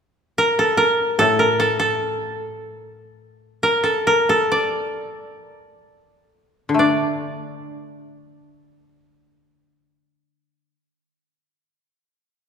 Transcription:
0.38 A#4
0.59 A4
0.77 A#4
1.19 A2 A4
1.39 A#4
1.60 A4
1.79 A4
3.63 A#4
3.84 A4
4.07 A#4
4.29 A4
4.52 D5
6.69 D3
6.74 A3
6.79 D4 D5

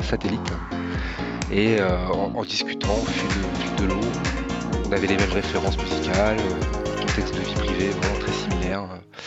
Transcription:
Already playing: F3, noise sweep
0.00 kick
0.24 F2 A3 C4 F4
0.48 finger snap, kick
0.71 F2 A3 C4 F4
0.95 kick
1.18 A#1 A#3 C#4 G#4
1.42 finger snap, kick
1.66 A#2 A#3 C#4 G#4
1.78 finger snap
1.89 kick
2.13 A#1 A#3 C#4 F4
2.60 A#3 C#4 G#4
2.83 C#3 A#3 C#4 F4 C5, kick, closed hi-hat, crash, downlifter, shaker
2.95 C4 C#4 F4 A#4, muted clean electric guitar stroke, closed hi-hat, shaker
3.07 A#1, muted clean electric guitar stroke, open hi-hat, shaker
3.19 A#3 C#4 F4 C5, closed hi-hat, shaker
3.31 muted clean electric guitar stroke, kick, clap, closed hi-hat, shaker
3.43 C4 C#4 F4 A#4, muted clean electric guitar stroke, closed hi-hat, shaker
3.55 A#1, open hi-hat, shaker
3.66 muted clean electric guitar stroke, closed hi-hat, shaker
3.78 C4 C#4 F4 A#4, muted clean electric guitar stroke, kick, closed hi-hat, shaker
3.90 A#3 C#4 F4 C5, closed hi-hat, shaker
4.02 A#1, muted clean electric guitar stroke, open hi-hat, shaker
4.13 muted clean electric guitar stroke, closed hi-hat, shaker
4.25 C4 C#4 F4 A#4, muted clean electric guitar stroke, kick, clap, closed hi-hat, shaker
4.37 A#3 C#4 F4 C5, closed hi-hat, shaker
4.49 A#1 A#3 C#4 F4 C5, open hi-hat, shaker
4.61 muted clean electric guitar stroke, closed hi-hat, shaker
4.72 D#3 F#3 A#3 D#4 F4 F#4 A#4 F5, kick, closed hi-hat, shaker
4.84 muted clean electric guitar stroke, closed hi-hat, shaker
4.96 D#2, muted clean electric guitar stroke, open hi-hat, shaker
5.08 F#3 A#3 D#4 F4 F#4 A#4, closed hi-hat, shaker
5.20 muted clean electric guitar stroke, kick, clap, closed hi-hat, shaker
5.32 muted clean electric guitar stroke, closed hi-hat, shaker
5.44 D#2, open hi-hat, shaker
5.55 D#4 F4 F#4 A#4, muted clean electric guitar stroke, closed hi-hat, shaker
5.67 muted clean electric guitar stroke, kick, closed hi-hat, shaker
5.79 F#3 A#3 F4 A#4, closed hi-hat, shaker
5.91 D#2 D#4 F4 F#4 A#4, open hi-hat, shaker
6.02 muted clean electric guitar stroke, closed hi-hat, shaker
6.14 muted clean electric guitar stroke, kick, clap, closed hi-hat, shaker
6.26 F#3 A#3 F4 A#4, closed hi-hat, shaker
6.37 D#2 F#3 A#3 D#4 F4 F#4 A#4, open hi-hat, shaker
6.49 muted clean electric guitar stroke, closed hi-hat, shaker
6.61 D#3 G#3 D#4 F#4 C5, kick, closed hi-hat, shaker
6.73 D#4 F#4 G#4 C5, muted clean electric guitar stroke, closed hi-hat, shaker
6.85 G#1, muted clean electric guitar stroke, open hi-hat, shaker
6.97 G#3 D#4 F#4 C5, closed hi-hat, shaker
7.08 muted clean electric guitar stroke, kick, clap, closed hi-hat, shaker
7.20 D#4 F#4 G#4 C5, muted clean electric guitar stroke, closed hi-hat, shaker
7.33 G#1, open hi-hat, shaker
7.44 muted clean electric guitar stroke, closed hi-hat, shaker
7.56 D#4 F#4 G#4 C5, muted clean electric guitar stroke, kick, closed hi-hat, shaker
7.67 G#3 D#4 F#4 C5, closed hi-hat, shaker
7.80 G#1, muted clean electric guitar stroke, open hi-hat, shaker
7.91 muted clean electric guitar stroke, closed hi-hat, shaker
8.03 D#4 F#4 G#4 A#4, muted clean electric guitar stroke, kick, clap, closed hi-hat, shaker
8.15 G#3 D#4 F#4 C5, closed hi-hat, shaker
8.27 G#1 G#3 D#4 F#4 C5, open hi-hat, shaker
8.39 muted clean electric guitar stroke, closed hi-hat, shaker
8.50 C4 F4 G#4 C5, kick, closed hi-hat, shaker
8.62 muted clean electric guitar stroke, closed hi-hat, shaker

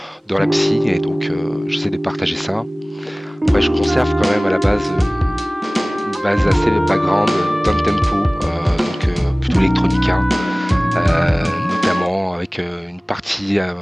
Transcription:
0.38 D#3 D4
0.46 F4 G4
3.42 D#4
3.46 D#2 D4, kick, closed hi-hat
3.50 F4 G4
3.83 F4, closed hi-hat
4.24 snare, closed hi-hat
4.62 D2, kick, closed hi-hat
4.85 closed hi-hat
4.98 A#1 G4, kick, closed hi-hat
5.21 kick
5.38 closed hi-hat
5.62 snare
5.75 snare, closed hi-hat
5.98 closed hi-hat
6.13 C5, closed hi-hat
6.38 E2, kick
6.46 D#3
6.50 D4 F4 A#4, kick, closed hi-hat
6.58 A4
6.64 A#4
6.88 D5, closed hi-hat
7.28 snare, closed hi-hat
7.65 D#2, closed hi-hat
7.88 closed hi-hat
8.02 kick, closed hi-hat
8.25 kick
8.42 D#2, closed hi-hat
8.65 kick, snare
8.78 snare, closed hi-hat
9.02 kick, closed hi-hat
9.16 C2, closed hi-hat
9.49 B3
9.53 B1 F#3 C#4 A#4, kick, closed hi-hat
9.61 D#4
9.90 B4, closed hi-hat
10.31 snare, closed hi-hat
10.69 A#1 C#5, kick, closed hi-hat
10.91 closed hi-hat
11.06 F#1 D#5, kick, closed hi-hat
11.28 kick
11.41 D#5
11.45 C#5, closed hi-hat
11.69 snare
11.83 snare, closed hi-hat

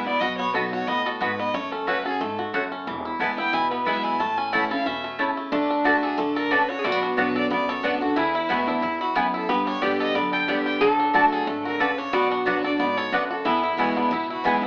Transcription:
Already playing: B2 E4
0.05 B3 E4 D5
0.20 B1 B2 F#4 D#5
0.38 B3 C#5
0.54 B1 F#3 B3 D#4 F#4 A4 D#5 B5
0.72 F#4 C#5
0.87 A1 A2 B3 D#5
1.06 F#4 A4
1.21 G#1 G#2 B3 F#4 B4 D#5 B5
1.39 B3 D#5
1.54 F#1 F#2 A3 C#5
1.72 C#4 A4
1.87 F#3 A3 C#4 F#4 B4 C#5 F#5
2.05 C#4 F#4 G#4 A4
2.21 G#1 G#2 A3 A4
2.39 F#4
2.54 F#1 F#2 A3 F#4 A4 C#5 F#5
2.72 C#4
2.87 E1 E2 E3
3.05 E4
3.19 D2 E3 G#3 B3 E4 B4 G#5 A5
3.37 B3 E4 G5
3.53 C#2 B2 E4 G#5
3.71 B3 B4
3.85 B1 E3 G#3 B3 E4 B4 E5 G#5
4.04 E4 G#5
4.19 A1 A2 A3 A5
4.37 C#4 G#5
4.53 E3 A3 C#4 E4 C#5 F#5 A5
4.70 C#4 E4 A4 F5
4.86 E2 B2 C#4 E5
5.04 A3
5.19 C#3 A3 E4 C#5 A5
5.37 A3
5.52 D2 D3 A3 D4
5.70 D4
5.84 D3 A3 D4 F#4 D5 A5
6.03 G#4 A4
6.18 A1 D3 A3 A4
6.36 A4 A#4
6.51 A3 C#4 D4 F#4 B4 D5 A5
6.69 F#4 C#5
6.79 G#4
6.84 B1 B2 A3 F#4 D5
6.92 B3
7.03 D4 F#4
7.17 B1 F#3 B3 D4 F#4 B4 D5 F#5
7.35 A4 D5
7.50 C#2 F#2 B3 D5
7.69 A4 C#5
7.83 D2 F#3 B3 D4 F#4 B4 D5 F#5
8.01 D4 F#4 A4
8.16 E2 E4 G#4
8.35 E4
8.49 D2 E3 G#3 B3 E4 F#4 B4 G#5
8.67 B3 D4 E4
8.82 E2 E4
9.00 E4 F#4
9.15 F#2 B3 E4 G#4 B4 G#5
9.34 E4 A4
9.49 G2 B3 G4 B4
9.67 D4 C#5
9.82 G2 D3 G3 B3 G4 D5 G5
10.00 A4 D#5
10.15 F#2 D3 B3 D5
10.32 A4 G5
10.48 E2 D3 G3 B3 D4 G4 D5 G5
10.66 G4 G5
10.81 D2 D3 F#3 A4
10.99 D4
11.13 F#1 D3 A3 D4 F#4 D5 A5
11.32 G#4 A4
11.47 G#1 D3 A3 A4
11.65 F#4 A#4
11.70 G#4
11.80 A1 C#3 A3 F#4 A4 B4 D5 A5
11.98 D4 C#5
12.13 B1 B2 B3 F#4 D5
12.31 D4 F#4
12.46 F#3 B3 D4 F#4 B4 D5 F#5
12.64 D4 F#4 A4 D5
12.78 C#2 G#2 B3 D5
12.98 A4 C#5
13.12 D2 F#2 B3 D4 F#4 B4 D5 F#5
13.31 F#4 A4
13.45 E2 B3 E4 G#4
13.64 E4
13.77 D2 E3 G#3 B3 E4 F#4 B4 G#5
13.97 B3 D4
14.11 C#2 B2 E4
14.30 E4 F#4
14.44 B1 E3 G#3 B3 E4 G#4 B4 G#5
14.62 B3 E4 A4

